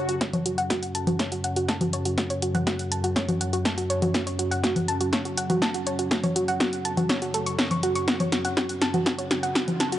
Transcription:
Already playing: F#2 C#3, swell
0.09 F#4, closed hi-hat
0.21 F#2 C#3 F#4, kick, snare, closed hi-hat
0.33 C#5, closed hi-hat, low conga
0.46 F#4, closed hi-hat
0.58 F#5, closed hi-hat
0.70 F#4, kick, snare, closed hi-hat
0.83 closed hi-hat
0.95 A5, closed hi-hat
1.07 F#4, closed hi-hat, low conga
1.19 C#5, kick, snare, closed hi-hat
1.32 F#4, closed hi-hat
1.44 F#5, closed hi-hat
1.56 F#4, closed hi-hat
1.68 A5, kick, snare, closed hi-hat
1.81 F#4, closed hi-hat, low conga
1.93 C#5, closed hi-hat
2.05 F#4, closed hi-hat
2.18 F#4, kick, snare, closed hi-hat
2.30 C#5, closed hi-hat
2.42 F#4, closed hi-hat
2.55 F#5, closed hi-hat, low conga
2.67 F#4, kick, snare, closed hi-hat
2.79 closed hi-hat
2.92 A5, closed hi-hat
3.04 F#4, closed hi-hat
3.16 C#5, kick, snare, closed hi-hat
3.28 F#4, closed hi-hat, low conga
3.41 F#5, closed hi-hat
3.53 F#4, closed hi-hat
3.65 A5, kick, snare, closed hi-hat
3.78 F#4, closed hi-hat
3.90 C#5, closed hi-hat
4.02 F#4, closed hi-hat, low conga
4.14 F#4, kick, snare, closed hi-hat
4.27 C#5, closed hi-hat
4.39 F#4, closed hi-hat
4.51 F#5, closed hi-hat
4.63 F#4, kick, snare, closed hi-hat
4.76 closed hi-hat, low conga
4.88 A5, closed hi-hat
5.01 F#4, closed hi-hat
5.13 C#5, kick, snare, closed hi-hat
5.25 F#4, closed hi-hat
5.38 F#5, closed hi-hat
5.50 F#4, closed hi-hat, low conga
5.62 A5, kick, snare, closed hi-hat
5.74 F#4, closed hi-hat
5.87 C#5, closed hi-hat
5.99 F#4, closed hi-hat
6.11 F#4, kick, snare, closed hi-hat
6.24 C#5, closed hi-hat, low conga
6.36 F#4, closed hi-hat
6.48 F#5, closed hi-hat
6.60 F#4, kick, snare, closed hi-hat
6.73 closed hi-hat
6.85 A5, closed hi-hat
6.97 F#4, closed hi-hat, low conga
7.09 C#5, kick, snare, closed hi-hat
7.22 F#4, closed hi-hat
7.34 A4, closed hi-hat
7.46 C#6, closed hi-hat
7.59 C#5, kick, snare, closed hi-hat
7.71 C#6, closed hi-hat, low conga
7.83 F#4, closed hi-hat
7.95 C#6, closed hi-hat
8.08 F#4, kick, snare, closed hi-hat, riser
8.20 C#5, closed hi-hat, low conga
8.32 F#4, snare, closed hi-hat
8.45 F#5, closed hi-hat
8.57 F#4, kick, snare, closed hi-hat
8.69 closed hi-hat
8.82 A5, snare, closed hi-hat
8.94 F#4, closed hi-hat, low conga
9.06 F#4, kick, snare, closed hi-hat
9.18 C#5, closed hi-hat
9.31 F#4, snare, closed hi-hat
9.43 F#5, closed hi-hat
9.55 F#4, kick, snare, closed hi-hat
9.68 closed hi-hat, low conga
9.80 A5, snare, closed hi-hat
9.92 F#4, closed hi-hat

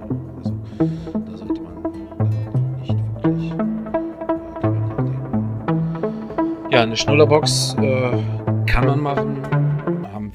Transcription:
0.10 C3
0.45 A2
0.80 E3
1.14 A3
1.50 E4
1.84 E4
2.20 A2
2.54 C3
2.89 A2
3.24 E3
3.59 A3
3.94 E4
4.29 E4
4.63 A2
4.98 C3
5.33 A2
5.68 E3
6.03 A3
6.38 E4
6.73 E4
7.07 A2
7.42 C3
7.77 A2
8.12 A2
8.47 A2
8.82 C3
9.17 A3
9.52 D3
9.87 F3

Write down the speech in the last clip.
Euro. Also da sollte man dann nicht wirklich äh, drüber nachdenken. Ja, eine Schnullerbox äh, kann man machen. Haben